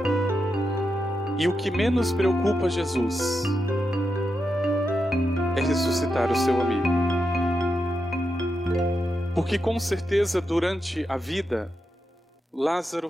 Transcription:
X:1
M:7/8
L:1/8
Q:1/4=123
K:Flyd
V:1 name="Flugelhorn"
B A G4 z | z A F2 A2 B | z c B2 d2 e | z F E2 G3 |
F4- F z2 | z6 z | z6 z |]
V:2 name="Marimba"
D G D G2 D G | C F C F2 C F | D G D G2 D G | C F C F2 C F |
C F C F2 C F | [FAcf]6- [FAcf]- | [FAcf]6- [FAcf] |]
V:3 name="Tine electric piano" clef=bass
G,,6- G,, | F,,6- F,, | G,,6- G,, | F,,6- F,, |
F,,6- F,, | F,,6- F,,- | F,,6- F,, |]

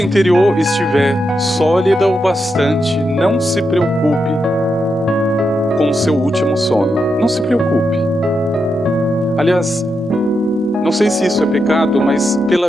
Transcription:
X:1
M:4/4
L:1/16
Q:1/4=95
K:C#m
V:1 name="Tine electric piano"
z2 [Bg]2 [Bg]4 [Bf]4 [Bf]4 | [Ge]4 [Ec]4 [^Ae]2 [Af]2 [Ec]4 | [Ec]2 [Ge]2 [Fd]4 [Fc]3 [DB] [Fd]4 | [Ec]4 [Ge]2 [Fd]2 [Ec]6 z2 |
z4 [dg]2 [cf] [Gd]2 z6 z |]
V:2 name="Tine electric piano"
[A,,G,C]6 [G,,F,B,]8- [G,,F,B,]2 | [G,,E,B,]6 z2 [^A,,E,^A,]8 | [A,,G,C]6 [G,,F,B,]2 z8 | [G,,E,B,]8 [^A,,E,^A,]8 |
[G,B,DFB]6 z2 [G,B,CEB]2 [G,B,CEB]2 [G,B,C^EB]4 |]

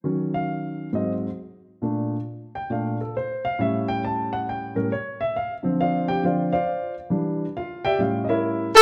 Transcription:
X:1
M:4/4
L:1/8
Q:"Swing" 1/4=136
K:Dm
V:1 name="Saxophone section"
z8 | z8 | z8 | z8 |
z6 z A |]
V:2 name="Grand piano"
z f3 ^d z3 | z3 g f A c f | e g a ^f g B ^c e | f z [Fcdf] [Gg] [Fcdf] [Fcdf]2 z |
z2 [Ff] [Gdeg] [Ff] [EB^c_e=e]2 z |]
V:3 name="Grand piano" clef=bass
[_E,_G,_D]4 [^G,,^F,^B,] z3 | [B,,A,D] z3 [B,,A,D] z3 | [A,,G,^C]4- [A,,G,C] [A,,G,C] z2 | z [D,F,C]3 [D,F,C] z3 |
[E,G,D] z3 [A,,G,^C]3 z |]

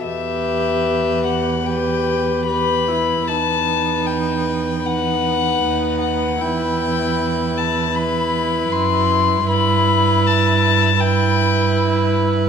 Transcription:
X:1
M:4/4
L:1/8
Q:1/4=77
K:Em
V:1 name="Violin"
e3 f g2 b2 | a2 g2 f3 f | g3 a b2 c'2 | b2 a2 g3 z |]
V:2 name="Violin"
B4 B2 B2 | B4 B4 | B4 B4 | B4 B4 |]
V:3 name="Viola"
G4 G2 G E | ^D4 D4 | E4 E4 | E4 E4 |]
V:4 name="Cello" clef=bass
E,,8 | E,,6 ^D,,2 | E,,6 F,,2 | G,,8 |]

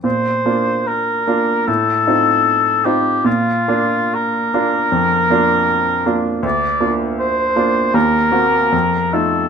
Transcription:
X:1
M:4/4
L:1/8
Q:1/4=76
K:Bb
V:1 name="Oboe"
c2 B2 A3 G | F2 B6 | d z c2 B3 A |]
V:2 name="Grand piano"
B,, [B,DF]2 [B,DF] A,, [CEF]2 [CEF] | B,, [B,DF]2 [B,DF] F,, [B,DF]2 [B,DF] | D,, [B,DF]2 [B,DF] E,, [B,C_G] F,, [A,EF] |]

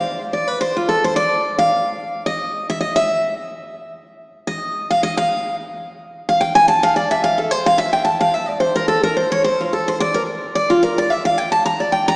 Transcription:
X:1
M:4/4
L:1/8
Q:"Swing" 1/4=217
K:F
V:1 name="Steel-string acoustic guitar"
f z d =B c F A c | d3 f4- f | _e3 =e _e =e3 | z8 |
_e3 f e f3 | z4 z f g _a | a f d e f A c f | e g a f e d c B |
A B c _d c F A c | d B z2 d F B d | e f g a b d g b |]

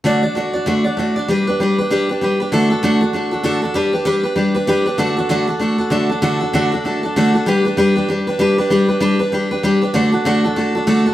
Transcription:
X:1
M:4/4
L:1/8
Q:"Swing" 1/4=194
K:D
V:1 name="Steel-string acoustic guitar"
[D,A,DFd] [DFd] [A,DFd] [DFd] [D,A,DFd] [DFd] [A,DFd] [DFd] | [G,DGB] [DGB] [G,DGB] [DGB] [G,DGB] [DGB] [G,DGB] [DGB] | [D,A,DFA] [DFA] [D,A,DFA] [DFA] [A,DFA] [DFA] [D,A,DFA] [DFA] | [G,DGB] [DGB] [G,DGB] [DGB] [G,DGB] [DGB] [G,DGB] [DGB] |
[D,A,DFA] [DFA] [D,A,DFA] [DFA] [A,DFA] [DFA] [D,A,DFA] [DFA] | [D,A,DFA] [DFA] [D,A,DFA] [DFA] [A,DFA] [DFA] [D,A,DFA] [DFA] | [G,DGB] [DGB] [G,DGB] [DGB] [G,DGB] [DGB] [G,DGB] [DGB] | [G,DGB] [DGB] [G,DGB] [DGB] [G,DGB] [DGB] [G,DGB] [DGB] |
[D,A,DFA] [DFA] [D,A,DFA] [DFA] [A,DFA] [DFA] [D,A,DFA] [DFA] |]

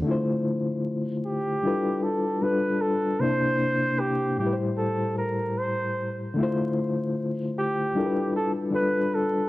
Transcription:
X:1
M:4/4
L:1/16
Q:"Swing 16ths" 1/4=76
K:Dm
V:1 name="Flugelhorn"
z6 G4 A2 =B2 A2 | c4 G2 G2 A2 B2 c3 z | z6 G4 A2 =B2 A2 |]
V:2 name="Reed electric piano"
[D,A,EFc]8 [G,DEFA=B]4 [G,DFAB]4 | [C,B,DEc]6 [A,,G,EG=Bc]8- [A,,G,EGBc]2 | [D,A,EFc]8 [G,DEFAB=B]4 [G,DFAB]4 |]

